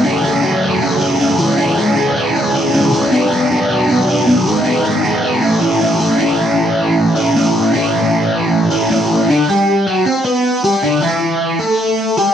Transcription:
X:1
M:4/4
L:1/8
Q:1/4=156
K:Dlyd
V:1 name="Overdriven electric guitar" clef=bass
[F,,C,F,A,C] [F,,C,F,A,C] [F,,C,F,A,C] [F,,C,F,A,C] [F,,C,F,A,C] [F,,C,F,A,C] [F,,C,F,A,C] [C,E,G,C] | [C,E,G,C] [C,E,G,C] [C,E,G,C] [C,E,G,C] [C,E,G,C] [C,E,G,C] [C,E,G,C] [C,E,G,C] | [B,,F,B,D] [B,,F,B,D] [B,,F,B,D] [B,,F,B,D] [B,,F,B,D] [B,,F,B,D] [B,,F,B,D] [G,,^D,G,B,^D] | [G,,^D,G,B,^D] [G,,D,G,B,D] [G,,D,G,B,D] [G,,D,G,B,D] [A,,E,A,CE] [A,,E,A,CE] [A,,E,A,CE] [A,,E,A,CE] |
[A,,E,A,CE]4- [A,,E,A,CE] [A,,E,A,CE] [A,,E,A,CE]2 | [A,,E,A,CE]4- [A,,E,A,CE] [A,,E,A,CE] [A,,E,A,CE]2 | [D,D] [=G,=G]2 [F,F] [=C=c] [B,B]2 [G,G] | [D,D] [E,E]3 [A,A]3 [=G,=G] |]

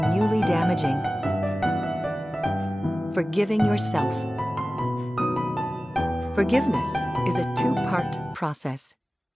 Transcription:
X:1
M:3/4
L:1/16
Q:1/4=150
K:Em
V:1 name="Grand piano"
f2 a2 g2 f2 g2 f2 | e2 d2 f2 e2 d3 e | g12 | f4 a4 b2 c'2 |
b4 ^d'2 b2 a4 | g6 a2 b2 g2 | b2 g2 a2 f2 g4 |]
V:2 name="Grand piano"
A,,4 [F,B,^D]8 | G,,4 [E,B,E]8 | G,,4 [E,B,E]8 | A,,4 [A,CF]8 |
B,,4 [F,B,^D]8 | E,,4 [G,B,E]8 | B,,4 [G,B,E]8 |]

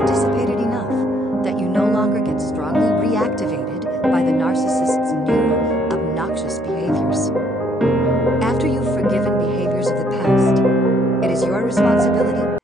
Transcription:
X:1
M:3/4
L:1/16
Q:1/4=73
K:Ab
V:1 name="Upright piano"
A,,,2 A,2 C2 A,2 C2 E,,2 | A,,, e c E2 e c E2 e c E | E,, e d G2 e d G A,,, e c A | F,,, e c A2 e c A2 e c A |
C,, =e c B2 e c B F,, f c A |]
V:2 name="Upright piano"
A8 A,4 | E6 C6 | B,8 E,4 | B,6 A,6 |
G,8 A,4 |]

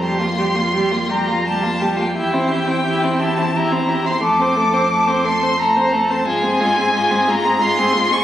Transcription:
X:1
M:3/4
L:1/16
Q:1/4=88
K:F
V:1 name="Violin"
c'6 b2 a3 g | g6 a2 b3 c' | d'6 c'2 b3 a | [K:Fm] a6 b2 c'3 d' |]
V:2 name="Violin"
G F G F G F G F G F G F | G E G E G E G E G E G E | A c A c A c A c A c A c | [K:Fm] F A F A F A F A F A F A |]
V:3 name="Viola"
G, B, G, B, G, B, G, B, G, B, G, B, | E C E C E C E C E C E C | A, C A, C A, C A, C A, C A, C | [K:Fm] A, C A, C A, C A, C A, C A, C |]
V:4 name="Cello" clef=bass
F,,12 | E,,12 | F,,12 | [K:Fm] A,,12 |]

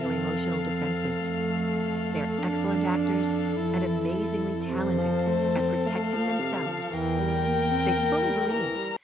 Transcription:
X:1
M:4/4
L:1/16
Q:1/4=52
K:F
V:1 name="Violin"
f12 z4 | c4 f4 g6 b2 |]
V:2 name="Violin"
A2 A4 A4 A4 A2 | A8 B8 |]
V:3 name="Viola"
C2 C2 A,4 D4 E4 | C, F, A, C A, F, C, F, E, G, B, C B, G, E, G, |]
V:4 name="Cello" clef=bass
F,,4 F,,4 F,,4 F,,4 | F,,4 z4 E,,4 z4 |]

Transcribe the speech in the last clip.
your emotional defenses. They're excellent actors and amazingly talented at protecting themselves. They fully believe